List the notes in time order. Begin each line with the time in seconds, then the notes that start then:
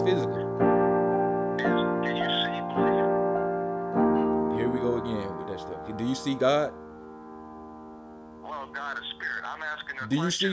Already playing: A#1 A#2 F3 A#3 D4 G4
0.60 F3 A#3 D4 G4
1.12 G5
1.64 F3 A#3 D4 F4 F5
2.21 F5
2.76 F3 A#3 D4 G4 D5
3.35 F5
3.93 D#2 F3 A#3 D#4
3.97 G4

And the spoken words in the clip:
physical. Is can you see belief? Here we go again with that stuff. Do you see God? Well, God is spirit. I'm asking a Do you see